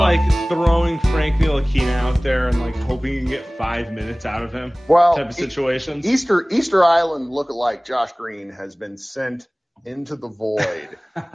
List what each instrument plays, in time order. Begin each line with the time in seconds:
Already playing: sub bass C#2, flute A5
0.30 clean electric guitar E4 A4 C#5, kick, closed hi-hat, tambourine
0.67 sub bass B1, kick
1.04 sub bass A1, clean electric guitar F#4 B4 D5, kick, closed hi-hat, tambourine
1.27 sub bass G#1
1.41 sub bass F#1, kick, cross-stick
1.78 sub bass G#1, clean electric guitar F#4 B4 D5, kick, open hi-hat, tambourine, high woodblock
2.00 clean electric guitar F#4 B4 D5
2.15 sub bass A1, kick, hi-hat pedal
2.52 clean electric guitar E4 A4 C#5, kick, closed hi-hat, tambourine
2.73 sub bass C#2, clean electric guitar E4 A4 C#5, high woodblock
2.90 sub bass A1, kick, cross-stick
3.26 clean electric guitar E4 A4 C#5, flute D5, kick, closed hi-hat, tambourine
3.47 clean electric guitar E4 A4 C#5
3.63 sub bass B1, kick
4.00 sub bass D2, clean electric guitar F#4 B4 D5, kick, closed hi-hat, tambourine
4.21 sub bass C#2, clean electric guitar F#4 B4 D5, flute C#5
4.38 sub bass B1, kick, cross-stick
4.74 clean electric guitar F#4 B4 D5, flute D5, kick, open hi-hat, tambourine, high woodblock
4.95 clean electric guitar F#4 B4 D5
5.12 sub bass A1, flute E5, kick, hi-hat pedal
5.48 clean electric guitar E4 A4 C#5, kick, closed hi-hat, tambourine
5.69 sub bass A1, clean electric guitar E4 A4 C#5, flute C#5, high woodblock
5.86 sub bass C#2, flute F#5, kick, cross-stick
6.22 clean electric guitar E4 A4 C#5, flute E5, kick, closed hi-hat, tambourine
6.45 high woodblock
6.60 sub bass B1, flute D5, kick
6.96 sub bass A1, clean electric guitar F#4 B4 D5, kick, closed hi-hat, tambourine
7.17 sub bass G#1, clean electric guitar F#4 B4 D5
7.34 sub bass F#1, kick, cross-stick
7.71 sub bass A1, clean electric guitar F#4 B4 D5, kick, closed hi-hat, tambourine, high woodblock
7.92 clean electric guitar F#4 B4 D5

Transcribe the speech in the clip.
like throwing Frank Ntilikina out there and like hoping you can get five minutes out of him. Well, type of situations. Easter Easter Island lookalike Josh Green has been sent into the void